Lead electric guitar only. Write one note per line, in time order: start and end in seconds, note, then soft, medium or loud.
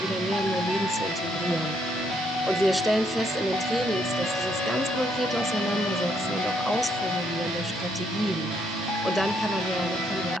0.32 0.39 G#5 loud
0.39 0.46 G#5 medium
0.47 0.54 G#5 medium
0.55 0.61 G#5 medium
0.62 0.68 G#5 medium
0.69 0.76 A5 loud
0.76 0.83 A5 medium
0.83 0.89 A5 loud
0.90 0.97 A5 medium
0.98 1.05 A5 medium
1.04 1.11 E5 loud
1.12 1.19 E5 medium
1.19 1.27 E5 loud
1.28 1.34 E5 medium
1.35 1.42 E5 loud
1.43 1.50 E5 medium
1.51 1.58 E5 loud
1.58 1.65 E5 medium
1.65 1.73 E5 medium
1.75 1.82 E5 medium
1.82 1.89 E5 medium
1.89 1.96 E5 medium
1.96 2.04 E5 medium
2.04 2.10 E5 medium
2.11 2.18 F#5 medium
2.18 2.25 F#5 medium
2.25 2.33 F#5 medium
2.35 2.40 F#5 medium
2.40 2.48 F#5 medium
2.48 2.56 F#5 medium
2.57 2.64 F#5 medium
2.64 2.71 F#5 medium
2.72 2.79 F#5 medium
2.79 2.87 F#5 medium
3.53 3.59 F#5 loud
3.59 3.67 F#5 medium
3.68 3.74 F#5 loud
3.75 3.82 F#5 medium
3.83 3.90 F#5 medium
3.88 3.95 D5 loud
3.95 4.02 D5 medium
4.03 4.09 D5 medium
4.10 4.17 D5 medium
4.18 4.23 D5 medium
4.23 4.31 C#5 medium
4.31 4.40 C#5 medium
4.40 4.49 C#5 medium
4.50 4.58 C#5 medium
4.58 4.65 C#5 loud
4.66 4.72 C#5 medium
4.73 4.80 C#5 medium
4.81 4.88 C#5 medium
4.89 4.95 C#5 medium
4.95 5.02 B4 medium
5.02 5.10 B4 medium
5.10 5.16 B4 medium
5.17 5.24 B4 medium
5.25 5.30 B4 medium
5.30 5.38 D5 loud
5.38 5.45 D5 medium
5.45 5.52 D5 loud
5.52 5.60 D5 medium
5.60 5.67 D5 loud
5.67 5.74 D5 medium
5.75 5.81 D5 medium
5.81 5.88 D5 medium
5.89 5.96 D5 loud
5.96 6.03 D5 medium
6.03 6.10 E5 medium
6.10 6.16 E5 medium
6.16 6.24 E5 medium
6.25 6.31 E5 medium
6.31 6.38 E5 medium
6.38 6.45 F#5 loud
6.46 6.52 F#5 medium
6.53 6.60 F#5 medium
6.61 6.68 F#5 medium
6.69 6.76 F#5 medium
6.77 6.84 F#5 medium
6.85 6.90 F#5 medium
6.91 6.98 F#5 medium
7.00 7.06 F#5 medium
7.07 7.14 F#5 medium
8.88 8.95 G#5 loud
8.96 9.03 G#5 medium
9.03 9.10 G#5 loud
9.11 9.17 G#5 medium
9.18 9.23 G#5 medium
9.23 9.30 A5 loud
9.31 9.38 A5 medium
9.39 9.46 A5 loud
9.46 9.52 A5 medium
9.52 9.60 A5 medium
9.58 9.65 E5 loud
9.66 9.73 E5 medium
9.73 9.79 E5 loud
9.80 9.87 E5 medium
9.88 9.95 E5 loud
9.96 10.03 E5 medium
10.03 10.10 E5 loud
10.10 10.18 E5 medium
10.18 10.24 E5 loud
10.25 10.30 E5 medium
10.30 10.37 F#5 loud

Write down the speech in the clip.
wieder mehr in mein Leben zu integrieren? Und wir stellen fest in den Trainings, dass dieses ganz konkrete Auseinandersetzen und auch Ausformulieren der Strategien und dann kann man ja, ne, kennen wir